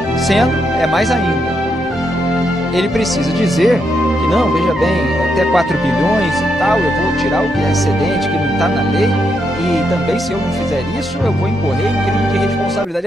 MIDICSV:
0, 0, Header, 1, 10, 480
1, 0, Start_track
1, 0, Key_signature, -2, "minor"
1, 0, Tempo, 947867
1, 16, Time_signature, 4, 2, 24, 8
1, 2416, Tempo, 918836
1, 6634, End_track
2, 0, Start_track
2, 0, Title_t, "Flute section"
2, 0, Program_c, 0, 73
2, 21, Note_on_c, 0, 79, 86
2, 954, Note_off_c, 0, 79, 0
2, 973, Note_on_c, 0, 77, 73
2, 1692, Note_off_c, 0, 77, 0
2, 1934, Note_on_c, 0, 84, 87
2, 2395, Note_off_c, 0, 84, 0
2, 2417, Note_on_c, 0, 82, 86
2, 2890, Note_off_c, 0, 82, 0
2, 2907, Note_on_c, 0, 81, 98
2, 3864, Note_off_c, 0, 81, 0
2, 3865, Note_on_c, 0, 79, 94
2, 4807, Note_off_c, 0, 79, 0
2, 4829, Note_on_c, 0, 77, 76
2, 5541, Note_off_c, 0, 77, 0
2, 5778, Note_on_c, 0, 79, 90
2, 6634, Note_off_c, 0, 79, 0
2, 6634, End_track
3, 0, Start_track
3, 0, Title_t, "Oboe"
3, 0, Program_c, 1, 68
3, 21, Note_on_c, 1, 79, 102
3, 972, Note_on_c, 1, 77, 93
3, 979, Note_off_c, 1, 79, 0
3, 1691, Note_off_c, 1, 77, 0
3, 1930, Note_on_c, 1, 84, 103
3, 2413, Note_on_c, 1, 82, 106
3, 2421, Note_off_c, 1, 84, 0
3, 2899, Note_on_c, 1, 81, 112
3, 2907, Note_off_c, 1, 82, 0
3, 3860, Note_off_c, 1, 81, 0
3, 3863, Note_on_c, 1, 79, 106
3, 4826, Note_on_c, 1, 77, 94
3, 4833, Note_off_c, 1, 79, 0
3, 5539, Note_off_c, 1, 77, 0
3, 5774, Note_on_c, 1, 79, 102
3, 6634, Note_off_c, 1, 79, 0
3, 6634, End_track
4, 0, Start_track
4, 0, Title_t, "Violin section"
4, 0, Program_c, 2, 48
4, 17, Note_on_c, 2, 76, 65
4, 130, Note_off_c, 2, 76, 0
4, 142, Note_on_c, 2, 72, 58
4, 261, Note_off_c, 2, 72, 0
4, 264, Note_on_c, 2, 76, 55
4, 381, Note_off_c, 2, 76, 0
4, 382, Note_on_c, 2, 72, 58
4, 495, Note_on_c, 2, 76, 63
4, 498, Note_off_c, 2, 72, 0
4, 605, Note_off_c, 2, 76, 0
4, 610, Note_on_c, 2, 72, 60
4, 729, Note_on_c, 2, 76, 59
4, 730, Note_off_c, 2, 72, 0
4, 848, Note_on_c, 2, 72, 53
4, 850, Note_off_c, 2, 76, 0
4, 965, Note_on_c, 2, 77, 60
4, 969, Note_off_c, 2, 72, 0
4, 1079, Note_off_c, 2, 77, 0
4, 1083, Note_on_c, 2, 72, 57
4, 1200, Note_on_c, 2, 77, 56
4, 1207, Note_off_c, 2, 72, 0
4, 1323, Note_on_c, 2, 72, 55
4, 1326, Note_off_c, 2, 77, 0
4, 1436, Note_on_c, 2, 77, 58
4, 1447, Note_off_c, 2, 72, 0
4, 1555, Note_off_c, 2, 77, 0
4, 1564, Note_on_c, 2, 72, 54
4, 1687, Note_off_c, 2, 72, 0
4, 1688, Note_on_c, 2, 77, 55
4, 1808, Note_on_c, 2, 72, 59
4, 1809, Note_off_c, 2, 77, 0
4, 1923, Note_on_c, 2, 75, 61
4, 1930, Note_off_c, 2, 72, 0
4, 2040, Note_off_c, 2, 75, 0
4, 2048, Note_on_c, 2, 72, 56
4, 2171, Note_off_c, 2, 72, 0
4, 2172, Note_on_c, 2, 75, 59
4, 2294, Note_off_c, 2, 75, 0
4, 2296, Note_on_c, 2, 72, 60
4, 2415, Note_off_c, 2, 72, 0
4, 2415, Note_on_c, 2, 75, 59
4, 2529, Note_off_c, 2, 75, 0
4, 2534, Note_on_c, 2, 72, 54
4, 2656, Note_off_c, 2, 72, 0
4, 2660, Note_on_c, 2, 75, 58
4, 2779, Note_off_c, 2, 75, 0
4, 2781, Note_on_c, 2, 72, 54
4, 2900, Note_off_c, 2, 72, 0
4, 2905, Note_on_c, 2, 72, 61
4, 3014, Note_off_c, 2, 72, 0
4, 3021, Note_on_c, 2, 74, 57
4, 3137, Note_on_c, 2, 72, 55
4, 3140, Note_off_c, 2, 74, 0
4, 3257, Note_on_c, 2, 74, 57
4, 3258, Note_off_c, 2, 72, 0
4, 3378, Note_off_c, 2, 74, 0
4, 3379, Note_on_c, 2, 72, 57
4, 3491, Note_off_c, 2, 72, 0
4, 3500, Note_on_c, 2, 74, 51
4, 3617, Note_on_c, 2, 72, 53
4, 3620, Note_off_c, 2, 74, 0
4, 3738, Note_off_c, 2, 72, 0
4, 3740, Note_on_c, 2, 74, 59
4, 3857, Note_on_c, 2, 79, 69
4, 3860, Note_off_c, 2, 74, 0
4, 3970, Note_off_c, 2, 79, 0
4, 3978, Note_on_c, 2, 74, 59
4, 4097, Note_on_c, 2, 79, 57
4, 4099, Note_off_c, 2, 74, 0
4, 4219, Note_off_c, 2, 79, 0
4, 4223, Note_on_c, 2, 74, 59
4, 4336, Note_on_c, 2, 79, 63
4, 4343, Note_off_c, 2, 74, 0
4, 4451, Note_off_c, 2, 79, 0
4, 4454, Note_on_c, 2, 74, 58
4, 4575, Note_on_c, 2, 79, 64
4, 4579, Note_off_c, 2, 74, 0
4, 4698, Note_on_c, 2, 74, 57
4, 4699, Note_off_c, 2, 79, 0
4, 4820, Note_off_c, 2, 74, 0
4, 4824, Note_on_c, 2, 81, 62
4, 4935, Note_off_c, 2, 81, 0
4, 4944, Note_on_c, 2, 77, 60
4, 5062, Note_off_c, 2, 77, 0
4, 5063, Note_on_c, 2, 81, 56
4, 5182, Note_off_c, 2, 81, 0
4, 5183, Note_on_c, 2, 77, 54
4, 5301, Note_off_c, 2, 77, 0
4, 5305, Note_on_c, 2, 81, 59
4, 5414, Note_off_c, 2, 81, 0
4, 5419, Note_on_c, 2, 77, 54
4, 5538, Note_off_c, 2, 77, 0
4, 5543, Note_on_c, 2, 81, 57
4, 5654, Note_on_c, 2, 77, 58
4, 5659, Note_off_c, 2, 81, 0
4, 5772, Note_off_c, 2, 77, 0
4, 5777, Note_on_c, 2, 74, 76
4, 6634, Note_off_c, 2, 74, 0
4, 6634, End_track
5, 0, Start_track
5, 0, Title_t, "Violin section"
5, 0, Program_c, 3, 48
5, 14, Note_on_c, 3, 76, 65
5, 257, Note_on_c, 3, 72, 73
5, 258, Note_off_c, 3, 76, 0
5, 496, Note_off_c, 3, 72, 0
5, 498, Note_on_c, 3, 67, 73
5, 968, Note_on_c, 3, 69, 70
5, 972, Note_off_c, 3, 67, 0
5, 1449, Note_on_c, 3, 74, 86
5, 1450, Note_off_c, 3, 69, 0
5, 1928, Note_on_c, 3, 72, 73
5, 1930, Note_off_c, 3, 74, 0
5, 2413, Note_off_c, 3, 72, 0
5, 2413, Note_on_c, 3, 74, 74
5, 2652, Note_off_c, 3, 74, 0
5, 2661, Note_on_c, 3, 72, 76
5, 2900, Note_off_c, 3, 72, 0
5, 2902, Note_on_c, 3, 74, 84
5, 3381, Note_off_c, 3, 74, 0
5, 3381, Note_on_c, 3, 72, 83
5, 3859, Note_on_c, 3, 70, 75
5, 3861, Note_off_c, 3, 72, 0
5, 4095, Note_off_c, 3, 70, 0
5, 4096, Note_on_c, 3, 69, 74
5, 4339, Note_off_c, 3, 69, 0
5, 4339, Note_on_c, 3, 70, 69
5, 4580, Note_on_c, 3, 72, 77
5, 4582, Note_off_c, 3, 70, 0
5, 5299, Note_off_c, 3, 72, 0
5, 5303, Note_on_c, 3, 74, 74
5, 5540, Note_off_c, 3, 74, 0
5, 5542, Note_on_c, 3, 72, 80
5, 5775, Note_on_c, 3, 70, 70
5, 5776, Note_off_c, 3, 72, 0
5, 6006, Note_off_c, 3, 70, 0
5, 6010, Note_on_c, 3, 75, 77
5, 6250, Note_off_c, 3, 75, 0
5, 6255, Note_on_c, 3, 74, 63
5, 6494, Note_on_c, 3, 72, 72
5, 6496, Note_off_c, 3, 74, 0
5, 6634, Note_off_c, 3, 72, 0
5, 6634, End_track
6, 0, Start_track
6, 0, Title_t, "Viola section"
6, 0, Program_c, 4, 48
6, 26, Note_on_c, 4, 64, 67
6, 26, Note_on_c, 4, 67, 65
6, 135, Note_off_c, 4, 64, 0
6, 135, Note_off_c, 4, 67, 0
6, 148, Note_on_c, 4, 64, 59
6, 149, Note_on_c, 4, 60, 59
6, 261, Note_off_c, 4, 64, 0
6, 264, Note_off_c, 4, 60, 0
6, 267, Note_on_c, 4, 64, 56
6, 268, Note_on_c, 4, 67, 58
6, 379, Note_off_c, 4, 64, 0
6, 383, Note_off_c, 4, 67, 0
6, 385, Note_on_c, 4, 60, 53
6, 385, Note_on_c, 4, 64, 56
6, 495, Note_off_c, 4, 64, 0
6, 500, Note_off_c, 4, 60, 0
6, 501, Note_on_c, 4, 64, 61
6, 502, Note_on_c, 4, 67, 64
6, 609, Note_off_c, 4, 64, 0
6, 609, Note_off_c, 4, 67, 0
6, 621, Note_on_c, 4, 60, 55
6, 622, Note_on_c, 4, 64, 53
6, 733, Note_off_c, 4, 64, 0
6, 736, Note_off_c, 4, 60, 0
6, 739, Note_on_c, 4, 64, 57
6, 741, Note_on_c, 4, 67, 61
6, 852, Note_off_c, 4, 64, 0
6, 856, Note_off_c, 4, 67, 0
6, 856, Note_on_c, 4, 60, 56
6, 858, Note_on_c, 4, 64, 53
6, 973, Note_off_c, 4, 60, 0
6, 974, Note_off_c, 4, 64, 0
6, 978, Note_on_c, 4, 57, 60
6, 979, Note_on_c, 4, 69, 59
6, 1086, Note_off_c, 4, 57, 0
6, 1087, Note_off_c, 4, 69, 0
6, 1095, Note_on_c, 4, 65, 55
6, 1096, Note_on_c, 4, 60, 55
6, 1213, Note_off_c, 4, 65, 0
6, 1214, Note_off_c, 4, 60, 0
6, 1218, Note_on_c, 4, 69, 57
6, 1221, Note_on_c, 4, 57, 63
6, 1335, Note_off_c, 4, 69, 0
6, 1336, Note_off_c, 4, 57, 0
6, 1339, Note_on_c, 4, 60, 58
6, 1340, Note_on_c, 4, 65, 58
6, 1455, Note_off_c, 4, 60, 0
6, 1455, Note_off_c, 4, 65, 0
6, 1456, Note_on_c, 4, 69, 64
6, 1459, Note_on_c, 4, 57, 62
6, 1565, Note_off_c, 4, 69, 0
6, 1567, Note_off_c, 4, 57, 0
6, 1577, Note_on_c, 4, 60, 54
6, 1577, Note_on_c, 4, 65, 58
6, 1693, Note_off_c, 4, 60, 0
6, 1694, Note_off_c, 4, 65, 0
6, 1696, Note_on_c, 4, 57, 48
6, 1696, Note_on_c, 4, 69, 54
6, 1813, Note_off_c, 4, 57, 0
6, 1813, Note_off_c, 4, 69, 0
6, 1813, Note_on_c, 4, 60, 53
6, 1813, Note_on_c, 4, 65, 56
6, 1930, Note_on_c, 4, 67, 65
6, 1931, Note_on_c, 4, 63, 66
6, 1932, Note_off_c, 4, 60, 0
6, 1932, Note_off_c, 4, 65, 0
6, 2043, Note_off_c, 4, 67, 0
6, 2044, Note_off_c, 4, 63, 0
6, 2047, Note_on_c, 4, 60, 65
6, 2049, Note_on_c, 4, 63, 61
6, 2168, Note_off_c, 4, 63, 0
6, 2171, Note_off_c, 4, 60, 0
6, 2174, Note_on_c, 4, 63, 57
6, 2174, Note_on_c, 4, 67, 57
6, 2288, Note_off_c, 4, 63, 0
6, 2293, Note_on_c, 4, 60, 57
6, 2294, Note_on_c, 4, 63, 53
6, 2295, Note_off_c, 4, 67, 0
6, 2412, Note_off_c, 4, 63, 0
6, 2413, Note_off_c, 4, 60, 0
6, 2418, Note_on_c, 4, 63, 62
6, 2418, Note_on_c, 4, 67, 64
6, 2529, Note_off_c, 4, 63, 0
6, 2530, Note_off_c, 4, 67, 0
6, 2535, Note_on_c, 4, 63, 55
6, 2537, Note_on_c, 4, 60, 53
6, 2652, Note_off_c, 4, 63, 0
6, 2658, Note_off_c, 4, 60, 0
6, 2658, Note_on_c, 4, 63, 61
6, 2660, Note_on_c, 4, 67, 62
6, 2773, Note_off_c, 4, 63, 0
6, 2779, Note_off_c, 4, 67, 0
6, 2779, Note_on_c, 4, 63, 53
6, 2781, Note_on_c, 4, 60, 56
6, 2899, Note_off_c, 4, 63, 0
6, 2900, Note_off_c, 4, 60, 0
6, 2901, Note_on_c, 4, 62, 59
6, 2902, Note_on_c, 4, 69, 57
6, 3011, Note_off_c, 4, 62, 0
6, 3012, Note_off_c, 4, 69, 0
6, 3017, Note_on_c, 4, 72, 53
6, 3019, Note_on_c, 4, 60, 58
6, 3138, Note_off_c, 4, 72, 0
6, 3139, Note_off_c, 4, 60, 0
6, 3142, Note_on_c, 4, 62, 62
6, 3142, Note_on_c, 4, 69, 60
6, 3261, Note_off_c, 4, 62, 0
6, 3261, Note_off_c, 4, 69, 0
6, 3265, Note_on_c, 4, 60, 55
6, 3265, Note_on_c, 4, 72, 56
6, 3382, Note_off_c, 4, 60, 0
6, 3382, Note_off_c, 4, 72, 0
6, 3384, Note_on_c, 4, 62, 67
6, 3384, Note_on_c, 4, 69, 63
6, 3493, Note_off_c, 4, 62, 0
6, 3493, Note_off_c, 4, 69, 0
6, 3501, Note_on_c, 4, 72, 61
6, 3504, Note_on_c, 4, 60, 56
6, 3620, Note_off_c, 4, 72, 0
6, 3621, Note_off_c, 4, 60, 0
6, 3622, Note_on_c, 4, 69, 52
6, 3623, Note_on_c, 4, 62, 52
6, 3741, Note_off_c, 4, 62, 0
6, 3741, Note_off_c, 4, 69, 0
6, 3744, Note_on_c, 4, 60, 57
6, 3745, Note_on_c, 4, 72, 60
6, 3862, Note_off_c, 4, 60, 0
6, 3863, Note_off_c, 4, 72, 0
6, 3864, Note_on_c, 4, 55, 64
6, 3866, Note_on_c, 4, 70, 62
6, 3974, Note_off_c, 4, 55, 0
6, 3975, Note_off_c, 4, 70, 0
6, 3989, Note_on_c, 4, 58, 65
6, 3989, Note_on_c, 4, 67, 60
6, 4105, Note_off_c, 4, 58, 0
6, 4105, Note_off_c, 4, 67, 0
6, 4111, Note_on_c, 4, 70, 59
6, 4113, Note_on_c, 4, 55, 59
6, 4226, Note_off_c, 4, 70, 0
6, 4227, Note_off_c, 4, 55, 0
6, 4231, Note_on_c, 4, 67, 52
6, 4232, Note_on_c, 4, 58, 56
6, 4346, Note_off_c, 4, 67, 0
6, 4347, Note_off_c, 4, 58, 0
6, 4348, Note_on_c, 4, 55, 63
6, 4349, Note_on_c, 4, 70, 64
6, 4457, Note_off_c, 4, 55, 0
6, 4458, Note_off_c, 4, 70, 0
6, 4468, Note_on_c, 4, 58, 57
6, 4469, Note_on_c, 4, 67, 56
6, 4586, Note_off_c, 4, 58, 0
6, 4587, Note_off_c, 4, 67, 0
6, 4590, Note_on_c, 4, 70, 65
6, 4591, Note_on_c, 4, 55, 63
6, 4707, Note_off_c, 4, 55, 0
6, 4707, Note_off_c, 4, 70, 0
6, 4714, Note_on_c, 4, 58, 54
6, 4714, Note_on_c, 4, 67, 57
6, 4826, Note_on_c, 4, 69, 64
6, 4828, Note_on_c, 4, 57, 61
6, 4829, Note_off_c, 4, 58, 0
6, 4829, Note_off_c, 4, 67, 0
6, 4936, Note_off_c, 4, 69, 0
6, 4937, Note_off_c, 4, 57, 0
6, 4947, Note_on_c, 4, 72, 57
6, 4948, Note_on_c, 4, 60, 55
6, 5064, Note_off_c, 4, 72, 0
6, 5065, Note_off_c, 4, 60, 0
6, 5070, Note_on_c, 4, 69, 63
6, 5072, Note_on_c, 4, 57, 57
6, 5185, Note_off_c, 4, 69, 0
6, 5186, Note_off_c, 4, 57, 0
6, 5186, Note_on_c, 4, 72, 55
6, 5188, Note_on_c, 4, 60, 59
6, 5303, Note_off_c, 4, 72, 0
6, 5304, Note_off_c, 4, 60, 0
6, 5309, Note_on_c, 4, 69, 64
6, 5310, Note_on_c, 4, 57, 68
6, 5416, Note_off_c, 4, 57, 0
6, 5416, Note_off_c, 4, 69, 0
6, 5430, Note_on_c, 4, 72, 56
6, 5432, Note_on_c, 4, 60, 58
6, 5543, Note_off_c, 4, 72, 0
6, 5544, Note_off_c, 4, 60, 0
6, 5550, Note_on_c, 4, 69, 50
6, 5551, Note_on_c, 4, 57, 53
6, 5662, Note_off_c, 4, 57, 0
6, 5662, Note_off_c, 4, 69, 0
6, 5664, Note_on_c, 4, 72, 54
6, 5665, Note_on_c, 4, 60, 61
6, 5778, Note_off_c, 4, 60, 0
6, 5778, Note_off_c, 4, 72, 0
6, 5781, Note_on_c, 4, 58, 77
6, 5781, Note_on_c, 4, 67, 80
6, 6634, Note_off_c, 4, 58, 0
6, 6634, Note_off_c, 4, 67, 0
6, 6634, End_track
7, 0, Start_track
7, 0, Title_t, "French horn section"
7, 0, Program_c, 5, 60
7, 0, Note_on_c, 5, 67, 67
7, 16, Note_on_c, 5, 60, 68
7, 952, Note_off_c, 5, 67, 0
7, 970, Note_on_c, 5, 69, 68
7, 1845, Note_off_c, 5, 69, 0
7, 1931, Note_on_c, 5, 67, 64
7, 2878, Note_off_c, 5, 67, 0
7, 2898, Note_off_c, 5, 60, 0
7, 2901, Note_on_c, 5, 62, 71
7, 2904, Note_on_c, 5, 60, 73
7, 3843, Note_off_c, 5, 60, 0
7, 3869, Note_on_c, 5, 58, 69
7, 4809, Note_off_c, 5, 58, 0
7, 4823, Note_on_c, 5, 57, 72
7, 4825, Note_off_c, 5, 62, 0
7, 4826, Note_on_c, 5, 60, 70
7, 5683, Note_off_c, 5, 57, 0
7, 5683, Note_off_c, 5, 60, 0
7, 5772, Note_on_c, 5, 50, 75
7, 5773, Note_on_c, 5, 58, 77
7, 6634, Note_off_c, 5, 50, 0
7, 6634, Note_off_c, 5, 58, 0
7, 6634, End_track
8, 0, Start_track
8, 0, Title_t, "Timpani"
8, 0, Program_c, 6, 47
8, 3864, Note_on_c, 6, 43, 79
8, 4564, Note_off_c, 6, 43, 0
8, 5778, Note_on_c, 6, 43, 77
8, 6475, Note_off_c, 6, 43, 0
8, 6634, End_track
9, 0, Start_track
9, 0, Title_t, "Cello section"
9, 0, Program_c, 7, 48
9, 18, Note_on_c, 7, 40, 87
9, 441, Note_off_c, 7, 40, 0
9, 495, Note_on_c, 7, 40, 73
9, 914, Note_off_c, 7, 40, 0
9, 969, Note_on_c, 7, 41, 74
9, 1394, Note_off_c, 7, 41, 0
9, 1450, Note_on_c, 7, 41, 73
9, 1873, Note_off_c, 7, 41, 0
9, 1933, Note_on_c, 7, 39, 88
9, 2359, Note_off_c, 7, 39, 0
9, 2417, Note_on_c, 7, 39, 68
9, 2843, Note_off_c, 7, 39, 0
9, 2901, Note_on_c, 7, 41, 74
9, 3324, Note_off_c, 7, 41, 0
9, 3383, Note_on_c, 7, 41, 72
9, 3805, Note_off_c, 7, 41, 0
9, 3863, Note_on_c, 7, 43, 84
9, 4287, Note_off_c, 7, 43, 0
9, 4342, Note_on_c, 7, 43, 74
9, 4767, Note_off_c, 7, 43, 0
9, 4828, Note_on_c, 7, 41, 78
9, 5246, Note_off_c, 7, 41, 0
9, 5303, Note_on_c, 7, 41, 68
9, 5720, Note_off_c, 7, 41, 0
9, 5778, Note_on_c, 7, 43, 81
9, 6634, Note_off_c, 7, 43, 0
9, 6634, End_track
10, 0, Start_track
10, 0, Title_t, "Double bass section"
10, 0, Program_c, 8, 48
10, 16, Note_on_c, 8, 28, 81
10, 440, Note_off_c, 8, 28, 0
10, 497, Note_on_c, 8, 28, 73
10, 915, Note_off_c, 8, 28, 0
10, 973, Note_on_c, 8, 29, 70
10, 1396, Note_off_c, 8, 29, 0
10, 1451, Note_on_c, 8, 29, 78
10, 1874, Note_off_c, 8, 29, 0
10, 1932, Note_on_c, 8, 39, 80
10, 2359, Note_off_c, 8, 39, 0
10, 2412, Note_on_c, 8, 39, 69
10, 2840, Note_off_c, 8, 39, 0
10, 2900, Note_on_c, 8, 29, 74
10, 3323, Note_off_c, 8, 29, 0
10, 3382, Note_on_c, 8, 29, 78
10, 3804, Note_off_c, 8, 29, 0
10, 3860, Note_on_c, 8, 31, 80
10, 4285, Note_off_c, 8, 31, 0
10, 4341, Note_on_c, 8, 31, 75
10, 4766, Note_off_c, 8, 31, 0
10, 4821, Note_on_c, 8, 29, 74
10, 5242, Note_off_c, 8, 29, 0
10, 5301, Note_on_c, 8, 29, 75
10, 5719, Note_off_c, 8, 29, 0
10, 5772, Note_on_c, 8, 31, 75
10, 6634, Note_off_c, 8, 31, 0
10, 6634, End_track
0, 0, End_of_file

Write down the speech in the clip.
Sendo, é mais ainda ele precisa dizer que não, veja bem, até 4 bilhões e tal, eu vou tirar o que é excedente, que não está na lei, e também se eu não fizer isso, eu vou incorrer em crime de responsabilidade.